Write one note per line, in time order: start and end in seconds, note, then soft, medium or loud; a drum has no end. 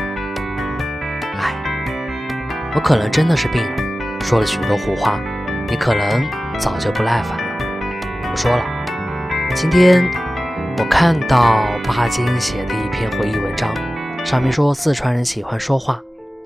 0.00 0.77 G2 medium
0.00 0.57 G3 medium
0.00 0.16 B3 medium
0.00 0.37 G4 medium
0.00 0.16 D5 medium
0.15 0.25 G1 medium
0.15 0.77 D4 medium
0.15 0.59 B4 medium
0.15 cajon slap soft
0.36 0.46 G1 medium
0.36 0.77 F#4 medium
0.36 cajon slap loud
0.48 0.65 G1 medium
0.57 0.78 D3 medium
0.57 0.77 B3 medium
0.57 0.80 F#4 medium
0.57 cajon bass medium
0.69 0.78 C2 medium
0.79 0.97 D2 medium
0.79 1.86 D3 medium
0.79 1.23 D5 medium
0.79 cajon bass loud
1.01 1.18 D2 medium
1.01 1.21 E4 medium
1.01 cajon slap soft
1.22 1.32 E4 medium
1.22 1.65 A4 medium
1.22 cajon slap loud
1.32 1.42 G2 medium
1.32 1.64 F#4 soft
1.43 1.61 D2 medium
1.43 2.50 G3 medium
1.43 1.84 C4 medium
1.43 cajon slap soft
1.64 1.82 D2 medium
1.64 2.29 E4 medium
1.64 1.87 C5 medium
1.64 cajon slap soft
1.86 1.95 C2 medium
1.86 2.50 C3 medium
1.86 2.08 D5 medium
1.86 cajon bass loud
2.08 2.16 C2 medium
2.08 2.71 C4 medium
2.08 2.50 C5 medium
2.08 cajon slap soft
2.29 2.38 C3 medium
2.29 3.36 G4 medium
2.29 cajon slap loud
2.40 2.48 B1 medium
2.50 3.75 E3 medium
2.50 3.13 B3 medium
2.50 2.72 G4 medium
2.50 cajon bass medium
2.50 cajon slap soft
2.62 2.78 C2 medium
2.72 3.75 C4 medium
2.72 3.14 E5 medium
2.72 cajon slap soft
2.92 3.02 E2 medium
2.92 3.56 G2 medium
2.92 cajon slap soft
3.04 3.21 C3 medium
3.15 3.76 B3 medium
3.15 3.57 B4 medium
3.15 cajon slap loud
3.36 3.52 A1 medium
3.36 3.78 E4 medium
3.36 cajon slap soft
3.57 3.75 C3 medium
3.57 3.77 D5 medium
3.57 cajon slap soft
3.77 3.86 G1 medium
3.77 4.82 G2 medium
3.77 3.99 D5 medium
3.77 cajon bass loud
3.99 4.08 G1 medium
3.99 4.61 D4 medium
3.99 4.42 B4 medium
3.99 cajon slap soft
4.20 4.29 G1 medium
4.20 5.25 F#4 medium
4.20 cajon slap loud
4.31 4.48 G1 medium
4.40 5.67 D3 medium
4.40 4.60 B3 medium
4.40 4.63 F#4 medium
4.40 cajon bass medium
4.52 4.78 G2 medium
4.61 4.72 B3 medium
4.61 5.05 D5 medium
4.61 cajon bass loud
4.61 cajon slap soft
4.72 5.68 D4 soft
4.83 5.01 G1 medium
4.83 5.46 G2 medium
4.83 cajon slap soft
5.05 5.66 B3 medium
5.05 5.47 B4 medium
5.05 cajon slap medium
5.16 5.24 B1 medium
5.26 5.43 G1 medium
5.26 5.91 A4 medium
5.26 cajon slap soft
5.47 5.64 C#2 medium
5.47 5.66 G2 medium
5.47 5.67 D5 medium
5.47 cajon slap soft
5.68 5.77 D2 medium
5.68 6.54 D3 medium
5.68 5.90 D5 medium
5.68 cajon bass medium
5.89 5.98 D2 medium
5.89 6.10 E4 medium
5.89 6.33 C5 medium
5.89 cajon slap soft
6.11 6.20 D3 medium
6.11 6.22 E4 soft
6.11 cajon slap loud
6.22 6.30 C2 medium
6.22 6.54 F#4 soft
6.32 7.17 G3 medium
6.32 6.52 C4 medium
6.32 6.54 G4 medium
6.32 cajon bass medium
6.43 6.52 D2 medium
6.53 6.71 A1 medium
6.53 7.60 A2 medium
6.53 6.95 E5 medium
6.53 cajon slap soft
6.74 6.84 D2 medium
6.74 7.38 B3 medium
6.74 cajon slap soft
6.86 7.03 A2 medium
6.95 8.02 G4 medium
6.95 7.38 B4 medium
6.95 cajon slap medium
7.17 7.34 E2 medium
7.17 7.57 E3 medium
7.17 8.23 G3 medium
7.17 cajon slap soft
7.38 7.79 B3 medium
7.38 7.59 D5 medium
7.38 cajon slap soft
7.60 7.68 G1 medium
7.60 8.42 G2 medium
7.60 7.81 D5 medium
7.60 cajon bass loud
7.81 7.89 G1 medium
7.81 7.91 B3 medium
7.81 8.24 B4 medium
7.81 cajon slap soft
7.91 8.44 D4 soft
8.02 8.11 G1 medium
8.02 8.42 F#4 medium
8.02 cajon slap loud
8.13 8.30 G1 medium
8.22 8.42 D3 medium
8.22 8.42 B3 medium
8.22 8.45 F#4 medium
8.22 cajon bass medium
8.22 cajon slap soft
8.34 8.43 A1 medium
8.43 8.61 D2 loud
8.43 9.50 D3 medium
8.43 9.07 G3 medium
8.43 9.07 C4 soft
8.43 8.64 E4 medium
8.43 8.88 D5 medium
8.43 cajon bass loud
8.65 8.83 D2 medium
8.65 8.87 E4 medium
8.65 cajon slap soft
8.87 9.29 F#4 medium
8.87 9.31 A4 medium
8.87 cajon slap loud
8.98 9.07 G2 medium
9.07 9.26 D2 medium
9.07 10.14 G3 medium
9.07 9.48 C4 medium
9.07 cajon slap soft
9.29 9.47 D2 medium
9.29 9.93 E4 medium
9.29 9.52 C5 medium
9.29 cajon slap soft
9.50 9.59 C2 medium
9.50 10.14 C3 medium
9.50 9.73 D5 medium
9.50 cajon bass loud
9.71 9.81 C2 medium
9.71 10.36 C4 medium
9.71 10.15 C5 medium
9.71 cajon slap soft
9.93 10.02 C3 medium
9.93 11.44 G4 medium
9.93 cajon slap loud
10.05 10.13 B1 medium
10.14 11.40 E3 medium
10.14 11.43 B3 medium
10.14 10.37 G4 medium
10.14 cajon bass medium
10.26 10.43 C2 medium
10.35 11.40 C4 medium
10.35 10.79 E5 medium
10.35 cajon slap soft
10.57 10.66 E2 medium
10.57 11.39 G2 medium
10.57 cajon slap soft
10.68 10.85 C3 medium
10.77 10.98 C3 medium
10.77 11.21 B4 medium
10.77 cajon slap loud
10.99 11.17 D2 medium
10.99 11.20 B2 medium
10.99 cajon slap soft
11.20 11.42 A2 medium
11.20 11.42 D5 medium
11.20 cajon slap soft
11.42 11.50 G1 medium
11.42 12.47 G2 medium
11.42 12.04 D3 medium
11.42 12.05 B3 medium
11.42 11.63 D4 medium
11.42 11.84 F#4 medium
11.42 11.64 D5 medium
11.42 cajon bass medium
11.63 11.72 G1 medium
11.63 12.26 D4 medium
11.63 12.06 B4 medium
11.63 cajon slap soft
11.84 11.93 G1 medium
11.84 11.95 E4 medium
11.84 cajon slap loud
11.95 12.12 G1 medium
11.95 12.91 F#4 soft
12.05 13.74 D3 medium
12.05 12.25 B3 medium
12.05 12.28 F#4 medium
12.05 cajon slap medium
12.16 12.42 G2 medium
12.16 cajon slap soft
12.26 12.37 B3 medium
12.26 12.69 D5 medium
12.26 cajon bass loud
12.37 13.33 D4 soft
12.37 cajon slap medium
12.48 12.65 G1 medium
12.48 13.11 G2 medium
12.48 cajon slap medium
12.70 13.31 B3 medium
12.70 13.12 B4 medium
12.70 cajon slap medium
12.80 12.89 B1 medium
12.80 cajon slap medium
12.90 13.07 G1 medium
12.90 13.31 A4 medium
12.90 cajon slap soft
13.01 cajon slap medium
13.11 13.29 G1 medium
13.11 13.31 G2 medium
13.11 13.32 D5 medium
13.11 cajon slap medium
13.23 cajon slap medium
13.33 13.55 E1 medium
13.33 14.56 E2 medium
13.33 13.76 D5 medium
13.33 cajon bass medium
13.53 13.71 E2 medium
13.53 13.64 E4 soft
13.53 cajon slap soft
13.64 13.96 G4 soft
13.75 13.92 B1 medium
13.75 14.56 E3 medium
13.75 14.17 D4 medium
13.75 14.18 B4 medium
13.75 cajon slap medium
13.96 14.56 F#4 soft
13.96 cajon slap soft
14.18 14.56 D4 soft
14.18 14.40 D5 medium
14.18 cajon slap soft
14.38 14.56 E1 medium
14.38 14.56 B2 medium
14.38 14.56 G3 medium
14.38 14.56 B4 medium
14.38 cajon slap soft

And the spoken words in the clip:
哎，我可能真的是病了，说了许多胡话。你可能早就不耐烦了。我不说了，今天。我看到巴金写的一篇回忆文章，上面说四川人喜欢说话，